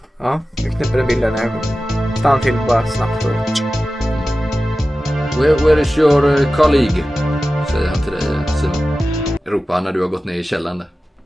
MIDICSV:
0, 0, Header, 1, 5, 480
1, 0, Start_track
1, 0, Key_signature, 0, "minor"
1, 0, Tempo, 526316
1, 527, Time_signature, 4, 2, 24, 8
1, 8546, End_track
2, 0, Start_track
2, 0, Title_t, "Soft synth lead"
2, 0, Program_c, 0, 80
2, 8205, Note_on_c, 0, 64, 97
2, 8546, Note_off_c, 0, 64, 0
2, 8546, End_track
3, 0, Start_track
3, 0, Title_t, "Analog synth pad"
3, 0, Program_c, 1, 89
3, 528, Note_on_c, 1, 72, 71
3, 529, Note_on_c, 1, 57, 82
3, 529, Note_on_c, 1, 69, 72
3, 529, Note_on_c, 1, 76, 86
3, 4332, Note_off_c, 1, 57, 0
3, 4332, Note_off_c, 1, 69, 0
3, 4332, Note_off_c, 1, 76, 0
3, 4368, Note_on_c, 1, 77, 84
3, 4369, Note_on_c, 1, 50, 78
3, 4369, Note_on_c, 1, 62, 69
3, 8171, Note_off_c, 1, 50, 0
3, 8171, Note_off_c, 1, 62, 0
3, 8171, Note_off_c, 1, 72, 0
3, 8171, Note_off_c, 1, 77, 0
3, 8207, Note_on_c, 1, 64, 88
3, 8208, Note_on_c, 1, 57, 78
3, 8208, Note_on_c, 1, 60, 77
3, 8546, Note_off_c, 1, 57, 0
3, 8546, Note_off_c, 1, 60, 0
3, 8546, Note_off_c, 1, 64, 0
3, 8546, End_track
4, 0, Start_track
4, 0, Title_t, "Analog synth bass"
4, 0, Program_c, 2, 38
4, 527, Note_on_c, 2, 33, 98
4, 724, Note_off_c, 2, 33, 0
4, 767, Note_on_c, 2, 33, 87
4, 964, Note_off_c, 2, 33, 0
4, 1007, Note_on_c, 2, 33, 88
4, 1204, Note_off_c, 2, 33, 0
4, 1247, Note_on_c, 2, 45, 80
4, 1444, Note_off_c, 2, 45, 0
4, 1487, Note_on_c, 2, 33, 80
4, 1585, Note_off_c, 2, 33, 0
4, 1728, Note_on_c, 2, 33, 101
4, 1924, Note_off_c, 2, 33, 0
4, 1967, Note_on_c, 2, 33, 90
4, 2164, Note_off_c, 2, 33, 0
4, 2207, Note_on_c, 2, 33, 79
4, 2404, Note_off_c, 2, 33, 0
4, 2447, Note_on_c, 2, 33, 100
4, 2644, Note_off_c, 2, 33, 0
4, 2687, Note_on_c, 2, 33, 83
4, 2884, Note_off_c, 2, 33, 0
4, 2927, Note_on_c, 2, 33, 85
4, 3124, Note_off_c, 2, 33, 0
4, 3166, Note_on_c, 2, 45, 81
4, 3363, Note_off_c, 2, 45, 0
4, 3406, Note_on_c, 2, 33, 86
4, 3505, Note_off_c, 2, 33, 0
4, 3647, Note_on_c, 2, 33, 95
4, 3844, Note_off_c, 2, 33, 0
4, 3887, Note_on_c, 2, 33, 89
4, 4084, Note_off_c, 2, 33, 0
4, 4128, Note_on_c, 2, 33, 79
4, 4324, Note_off_c, 2, 33, 0
4, 4367, Note_on_c, 2, 38, 95
4, 4564, Note_off_c, 2, 38, 0
4, 4607, Note_on_c, 2, 38, 89
4, 4804, Note_off_c, 2, 38, 0
4, 4847, Note_on_c, 2, 38, 87
4, 5044, Note_off_c, 2, 38, 0
4, 5088, Note_on_c, 2, 26, 84
4, 5284, Note_off_c, 2, 26, 0
4, 5326, Note_on_c, 2, 38, 86
4, 5425, Note_off_c, 2, 38, 0
4, 5568, Note_on_c, 2, 38, 96
4, 5765, Note_off_c, 2, 38, 0
4, 5809, Note_on_c, 2, 38, 89
4, 6005, Note_off_c, 2, 38, 0
4, 6049, Note_on_c, 2, 38, 82
4, 6245, Note_off_c, 2, 38, 0
4, 6287, Note_on_c, 2, 38, 90
4, 6484, Note_off_c, 2, 38, 0
4, 6527, Note_on_c, 2, 38, 87
4, 6724, Note_off_c, 2, 38, 0
4, 6767, Note_on_c, 2, 38, 86
4, 6964, Note_off_c, 2, 38, 0
4, 7008, Note_on_c, 2, 26, 80
4, 7205, Note_off_c, 2, 26, 0
4, 7247, Note_on_c, 2, 38, 83
4, 7345, Note_off_c, 2, 38, 0
4, 7488, Note_on_c, 2, 38, 95
4, 7684, Note_off_c, 2, 38, 0
4, 7729, Note_on_c, 2, 38, 90
4, 7925, Note_off_c, 2, 38, 0
4, 7968, Note_on_c, 2, 38, 79
4, 8164, Note_off_c, 2, 38, 0
4, 8207, Note_on_c, 2, 33, 96
4, 8404, Note_off_c, 2, 33, 0
4, 8448, Note_on_c, 2, 33, 89
4, 8546, Note_off_c, 2, 33, 0
4, 8546, End_track
5, 0, Start_track
5, 0, Title_t, "Drums"
5, 522, Note_on_c, 9, 42, 82
5, 613, Note_off_c, 9, 42, 0
5, 762, Note_on_c, 9, 42, 76
5, 853, Note_off_c, 9, 42, 0
5, 1001, Note_on_c, 9, 42, 93
5, 1092, Note_off_c, 9, 42, 0
5, 1250, Note_on_c, 9, 42, 68
5, 1341, Note_off_c, 9, 42, 0
5, 1488, Note_on_c, 9, 42, 98
5, 1580, Note_off_c, 9, 42, 0
5, 1726, Note_on_c, 9, 42, 80
5, 1817, Note_off_c, 9, 42, 0
5, 1969, Note_on_c, 9, 42, 85
5, 2060, Note_off_c, 9, 42, 0
5, 2212, Note_on_c, 9, 42, 80
5, 2303, Note_off_c, 9, 42, 0
5, 2453, Note_on_c, 9, 42, 99
5, 2544, Note_off_c, 9, 42, 0
5, 2684, Note_on_c, 9, 42, 68
5, 2776, Note_off_c, 9, 42, 0
5, 2921, Note_on_c, 9, 42, 101
5, 3013, Note_off_c, 9, 42, 0
5, 3165, Note_on_c, 9, 42, 74
5, 3257, Note_off_c, 9, 42, 0
5, 3404, Note_on_c, 9, 42, 100
5, 3495, Note_off_c, 9, 42, 0
5, 3658, Note_on_c, 9, 42, 68
5, 3749, Note_off_c, 9, 42, 0
5, 3890, Note_on_c, 9, 42, 91
5, 3982, Note_off_c, 9, 42, 0
5, 4122, Note_on_c, 9, 42, 69
5, 4213, Note_off_c, 9, 42, 0
5, 4367, Note_on_c, 9, 36, 107
5, 4373, Note_on_c, 9, 42, 87
5, 4458, Note_off_c, 9, 36, 0
5, 4465, Note_off_c, 9, 42, 0
5, 4608, Note_on_c, 9, 42, 72
5, 4699, Note_off_c, 9, 42, 0
5, 4850, Note_on_c, 9, 42, 98
5, 4941, Note_off_c, 9, 42, 0
5, 5090, Note_on_c, 9, 42, 72
5, 5182, Note_off_c, 9, 42, 0
5, 5326, Note_on_c, 9, 36, 121
5, 5327, Note_on_c, 9, 42, 99
5, 5418, Note_off_c, 9, 36, 0
5, 5418, Note_off_c, 9, 42, 0
5, 5565, Note_on_c, 9, 42, 77
5, 5656, Note_off_c, 9, 42, 0
5, 5809, Note_on_c, 9, 42, 87
5, 5900, Note_off_c, 9, 42, 0
5, 6048, Note_on_c, 9, 42, 72
5, 6139, Note_off_c, 9, 42, 0
5, 6287, Note_on_c, 9, 36, 110
5, 6287, Note_on_c, 9, 42, 97
5, 6378, Note_off_c, 9, 36, 0
5, 6378, Note_off_c, 9, 42, 0
5, 6530, Note_on_c, 9, 42, 73
5, 6622, Note_off_c, 9, 42, 0
5, 6772, Note_on_c, 9, 42, 100
5, 6863, Note_off_c, 9, 42, 0
5, 7006, Note_on_c, 9, 42, 72
5, 7098, Note_off_c, 9, 42, 0
5, 7245, Note_on_c, 9, 42, 90
5, 7247, Note_on_c, 9, 36, 120
5, 7336, Note_off_c, 9, 42, 0
5, 7338, Note_off_c, 9, 36, 0
5, 7483, Note_on_c, 9, 42, 78
5, 7574, Note_off_c, 9, 42, 0
5, 7729, Note_on_c, 9, 42, 84
5, 7820, Note_off_c, 9, 42, 0
5, 7968, Note_on_c, 9, 42, 71
5, 8060, Note_off_c, 9, 42, 0
5, 8207, Note_on_c, 9, 36, 111
5, 8208, Note_on_c, 9, 49, 89
5, 8217, Note_on_c, 9, 42, 76
5, 8298, Note_off_c, 9, 36, 0
5, 8299, Note_off_c, 9, 49, 0
5, 8308, Note_off_c, 9, 42, 0
5, 8333, Note_on_c, 9, 42, 58
5, 8424, Note_off_c, 9, 42, 0
5, 8444, Note_on_c, 9, 42, 96
5, 8535, Note_off_c, 9, 42, 0
5, 8546, End_track
0, 0, End_of_file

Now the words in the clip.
Ja, jag knäpper en bild där när jag stannar till bara snabbt och... Where, where is your colleague? Säger han till dig eh, Simon. Ropar han när du har gått ner i källaren där.